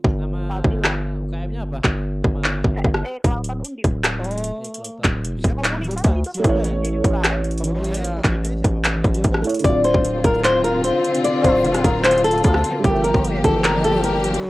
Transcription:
<<
  \new Staff \with { instrumentName = "Nylon-string guitar" } { \time 4/4 \key d \minor \tempo 4 = 150 r1 | r1 | r1 | r1 |
r1 | r1 | d''8 c''4 bes'8 c''8 bes'8 c''4 | d''8 c''4 bes'8 c''8 a'8 a'4 |
g'8 bes'4 a'8 bes'8 a'8 bes'4 | }
  \new Staff \with { instrumentName = "Felt piano" } { \time 4/4 \key d \minor r1 | r1 | r1 | r1 |
<a e' cis''>1~ | <a e' cis''>2.~ <a e' cis''>8 <a e' cis''>8 | <d c' f'>1~ | <d c' f'>1 |
<g f' bes'>1 | }
  \new Staff \with { instrumentName = "String section" } { \time 4/4 \key d \minor r1 | r1 | r1 | r1 |
r1 | r1 | <d c' f'>1~ | <d c' f'>1 |
<f bes g'>1 | }
  \new Staff \with { instrumentName = "808-style bass" } { \clef bass \time 4/4 \key d \minor g,,4. g,,2~ g,,8~ | g,,8 g,,4 g,,4 g,,8 g,,8 r8 | d,,4 r8 d,,4.~ d,,16 r8. | r8 d,,8 f,,16 d,,16 d,,4. d,8 r8 |
a,,4. a,,2~ a,,8~ | a,,8 a,,4 a,,4 a,,8 a,,8 r8 | d,,8. d,,8. d,,4.~ d,,16 r8. | r8 d,,8 f,,16 d,,16 d,,4. d,8 r8 |
g,,8. g,,8. g,,2~ g,,8 | }
  \new DrumStaff \with { instrumentName = "Drums" } \drummode { \time 4/4 bd4 r8 bd8 <hc ss>4 r4 | r8 <hc bd>8 r8 bd8 hc8 bd8 bd16 ss8. | <hh bd>8 hh8 hh8 <hh bd>8 \tuplet 3/2 { <hc hh ss>16 r16 r16 hh16 hh16 hh16 } hh8 hh16 hh16 | hh8 <hc hh bd>8 hh8 <hh bd>8 \tuplet 3/2 { <hc hh>16 r16 r16 hh16 hh16 hh16 } <hh bd>8 hh16 hh16 |
<hh bd>8 hh8 hh8 <hh bd>8 \tuplet 3/2 { <hc hh ss>16 r16 r16 hh16 hh16 hh16 } hh8 hh16 hh16 | hh8 <hc hh bd>8 hh8 <hh bd>8 <hc hh>8 <hh bd>16 hh16 <hh bd>16 ss16 <hh hho>32 hh32 hh32 hh32 | <hh bd>8 hh16 bd16 hh8 <hh bd>8 <hc hh>8 hh8 hh8 hh16 hh16 | hh8 <hh bd>8 hh16 <hh ss>16 <hh bd>8 \tuplet 3/2 { <hc hh>16 hh16 hh16 hh16 hh16 hh16 } <hh bd>16 ss16 hh8 |
<hh bd>8 hh16 bd16 hh8 <hh bd>8 <hc hh>8 hh8 hh8 hh16 hh16 | }
>>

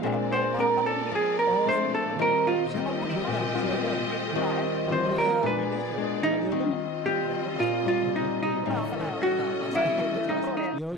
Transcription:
<<
  \new Staff \with { instrumentName = "Tine electric piano" } { \time 4/4 \key ees \major \tempo 4 = 111 <bes f' aes' c'' d''>1 | <ees f' g' bes' c''>1 | <ees f' g' bes' c''>2 <f' aes' ces'' d''>2 | r1 |
r1 | }
  \new Staff \with { instrumentName = "Hollow-body jazz guitar" } { \time 4/4 \key ees \major r8 c''8 bes'8 a'8 aes'8 bes'8 c''8 a'8 | bes'8 f'8 r2. | r4 c''8 bes'8 ces''4 r8 ees'8~ | ees'8 r8 g'4 f'8 f'8 ees'8 ees'8~ |
ees'8 r8 ges'4 e'4 dis'8 dis'8 | }
  \new Staff \with { instrumentName = "String section" } { \time 4/4 \key ees \major << { <aes bes' d''>1 | <f' g' ees''>1~ | <f' g' ees''>2 <aes' d''>2 | <g f' ees''>1 |
<a' dis''>1 | } \\ { c'1~ | c'1~ | c'2 ces'2 | c'1 |
cis'1 | } >> }
  \new Staff \with { instrumentName = "Nylon-string guitar" } { \time 4/4 \key ees \major << { <aes c' d'>4 <aes c' d'>4. r8 <aes c' d'>4 | <g c' f'>8 r8 <g c' f'>4. <g c' f'>4. | <g c' f'>4 <g c' f'>4 <aes ces' d'>8 r8 <aes ces' d'>4 | <g c' f'>8 r8 <g c' f'>4. <g c' f'>4. |
<g cis' dis'>8 r8 <g cis'>2 <g cis' dis'>8 r8 | } \\ { bes,2 f2 | ees2 bes,2 | ees2 bes,2 | ees2 bes,2 |
a,2 e2 | } >> }
>>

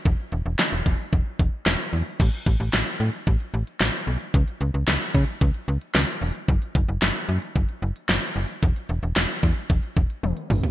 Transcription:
<<
  \new Staff \with { instrumentName = "FM bass" } { \clef bass \time 4/4 \key e \mixolydian \tempo 4 = 112 e,,16 r16 e,,16 e,,16 r16 e,,16 e,,16 r16 e,,16 r16 e,,16 r16 e,,16 r16 e,16 r16 | a,,16 r16 a,,16 a,,16 a,,16 r16 a,16 r16 a,,16 r16 a,,16 r16 a,,16 r16 b,,16 r16 | cis,16 r16 cis,16 cis,16 cis,16 r16 cis16 r16 cis,16 r16 cis,16 r16 cis,16 r16 e,,16 r16 | fis,,16 r16 fis,,16 fis,,16 fis,,16 r16 fis,16 r16 fis,,16 r16 fis,,16 r16 fis,,16 r16 fis,,16 r16 |
e,,16 r16 e,,16 e,,16 e,,16 r16 e,16 r16 e,,16 r16 e,,16 r16 e,,16 r16 gis,,16 r16 | }
  \new DrumStaff \with { instrumentName = "Drums" } \drummode { \time 4/4 <hh bd>8 hh8 <hc hh sn>8 <hho bd>8 <hh bd>8 <hh bd>8 <hc hh sn>8 hho8 | <cymc hh bd>16 hh16 <hh bd>16 hh16 <hc hh sn>16 hh16 hh16 hh16 <hh bd>16 hh16 hh16 hh16 <hc hh sn>16 hh16 hho16 hh16 | <hh bd>16 hh16 hh16 hh16 <hc hh sn>16 hh16 <hh bd>16 hh16 <hh bd>16 hh16 hh16 hh16 <hc hh sn>16 hh16 hho16 hh16 | <hh bd>16 hh16 <hh bd>16 hh16 <hc hh sn>16 hh16 hh16 hh16 <hh bd>16 hh16 hh16 hh16 <hc hh sn>16 hh16 hho16 hh16 |
<hh bd>16 hh16 hh16 hh16 <hc hh sn>16 hh16 <hho bd>16 hh16 <hh bd>16 hh16 <hh bd>16 hh16 <hh tommh>16 hh16 <hho toml>16 <hh tomfh>16 | }
>>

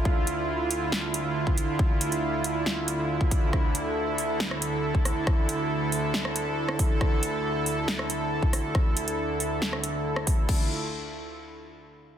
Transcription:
<<
  \new Staff \with { instrumentName = "Supersaw synth" } { \time 4/4 \key d \minor \tempo 4 = 138 << { f'1~ | f'1 | a'1~ | a'1~ |
a'1~ | a'1 | <d a e' f'>8 r2. r8 | } \\ { <d, d e'>1~ | <d, d e'>1~ | <d, d e'>1~ | <d, d e'>1~ |
<d, d e'>1~ | <d, d e'>1 | r1 | } >> }
  \new DrumStaff \with { instrumentName = "Drums" } \drummode { \time 4/4 bd8 hh8 r8 hh8 sn8 hh8 r16 bd16 hh8 | bd8 hh16 hh16 r8 hh8 sn8 hh8 r16 bd16 <hh bd>8 | <bd ss>8 hh8 r8 hho8 sn16 ss16 hh8 r16 bd16 <hho ss>8 | <bd ss>8 hh8 r8 hho8 sn16 ss16 hh8 r16 ss16 <hho bd>8 |
<bd ss>8 hh8 r8 hho8 sn16 ss16 hh8 r16 bd16 <hho ss>8 | <bd ss>8 hh16 hh16 r8 hho8 sn16 ss16 hh8 r16 ss16 <hho bd>8 | <cymc bd>4 r4 r4 r4 | }
>>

